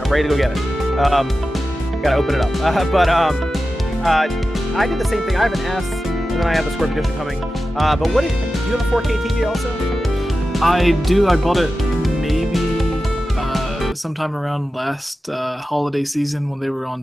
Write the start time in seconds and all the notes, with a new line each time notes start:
0.05 C2 C3 C4 E4 G4 A4, kick, closed hi-hat
0.30 C2 C4 E4 G4 A4, muted clean electric guitar stroke, closed hi-hat
0.43 A3, kick
0.55 C2 A4, muted clean electric guitar stroke, snare, closed hi-hat
0.79 C2 C4 E4 G4 A4, closed hi-hat
0.93 C4
1.05 E4 G4, kick, closed hi-hat
1.18 muted clean electric guitar stroke
1.30 C2, kick, closed hi-hat
1.43 E4
1.55 C2 C4 E4, snare, closed hi-hat
1.80 B1, muted clean electric guitar stroke, closed hi-hat
1.93 A3
2.04 C2 C3 C4 E4 G4 A4, closed hi-hat
2.29 C2 C4 E4 G4 A4, muted clean electric guitar stroke, closed hi-hat
2.42 A3, kick, closed hi-hat
2.54 C2, muted clean electric guitar stroke, snare, closed hi-hat
2.79 C2 C4 E4 G4 A4, closed hi-hat
2.92 C4
3.04 E4 B4, kick, closed hi-hat
3.17 muted clean electric guitar stroke
3.30 C2, closed hi-hat
3.42 E4
3.55 C2 C4 C5, snare, closed hi-hat
3.79 F1 A3 C4 F4 A4, muted clean electric guitar stroke, kick, closed hi-hat
3.92 A3, closed hi-hat
4.05 F3 F4, closed hi-hat
4.29 F1 A3 C4 F4 A4, muted clean electric guitar stroke, closed hi-hat
4.43 A3, kick
4.55 F1 G4, muted clean electric guitar stroke, snare, closed hi-hat
4.79 F1 A3 C4 F4 A4, closed hi-hat
4.92 C4
5.05 E4 A4, kick, closed hi-hat
5.17 muted clean electric guitar stroke
5.30 F1 G4, kick, closed hi-hat
5.42 E4
5.55 F1 C4, snare, closed hi-hat
5.80 G1 F4, muted clean electric guitar stroke, closed hi-hat
5.92 A3
6.04 F1 F3 A3 C4 E4 F4 A4, closed hi-hat
6.29 F1 A3 C4 F4 A4, muted clean electric guitar stroke, closed hi-hat
6.42 A3, kick
6.54 F1, muted clean electric guitar stroke, snare, closed hi-hat
6.79 F1 A3 C4 F4 A4, closed hi-hat
6.92 C4
7.04 E4, kick, closed hi-hat
7.17 muted clean electric guitar stroke
7.30 F1, closed hi-hat
7.42 E4
7.55 F1 C4, snare
7.80 G1, muted clean electric guitar stroke, mid tom
7.92 A3, floor tom
8.04 A#1 A#2 A#3 C4 D4 F4 A#4 C5, kick, crash
8.30 A#1, muted clean electric guitar stroke, kick, closed hi-hat
8.43 A3
8.54 A#1 A#4, muted clean electric guitar stroke, snare, closed hi-hat
8.67 closed hi-hat
8.80 A#1 A#3, kick, closed hi-hat
8.93 A#3
9.04 A#1 D4 A#4, kick, closed hi-hat
9.18 muted clean electric guitar stroke
9.29 A#1, kick, closed hi-hat
9.42 D4
9.55 A#1 C4 A4, snare, closed hi-hat
9.79 A#1 C4 D4 F4 A#4, muted clean electric guitar stroke, closed hi-hat
9.92 A#3
10.04 G1 G2 G3 B3 D4 E4 G4, kick, closed hi-hat
10.30 G1 E4, muted clean electric guitar stroke, kick, closed hi-hat
10.42 E3
10.55 G1, muted clean electric guitar stroke, snare, closed hi-hat
10.68 closed hi-hat
10.80 G1 G3, kick, closed hi-hat
10.92 G3
11.05 G1 B3 G4, kick, closed hi-hat
11.18 muted clean electric guitar stroke
11.30 G1, kick, closed hi-hat
11.43 B3
11.55 G1 G3, snare, closed hi-hat
11.79 G1 B3 D4 E4 G4, muted clean electric guitar stroke, kick, closed hi-hat
11.92 E3, closed hi-hat
12.04 F1 F3 A3 C4 F4 A4 C5, kick, closed hi-hat
12.30 F1, muted clean electric guitar stroke, kick, closed hi-hat
12.43 A3
12.54 F1 A4, muted clean electric guitar stroke, snare, closed hi-hat
12.67 closed hi-hat
12.80 F1 C4, kick, closed hi-hat
12.92 C4
13.04 F1 E4 A4, kick, closed hi-hat
13.18 muted clean electric guitar stroke
13.30 F1, kick, closed hi-hat
13.43 E4
13.55 F1 C4, snare, closed hi-hat
13.80 F1 A3 C4 F4 G4 A4, muted clean electric guitar stroke, closed hi-hat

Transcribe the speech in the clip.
I'm ready to go get it. Um, got to open it up. Uh, but um, uh, I did the same thing. I have an S, and then I have the Scorpio Edition coming. Uh, but what did do you have a 4K TV also? I do. I bought it maybe uh, sometime around last uh, holiday season when they were on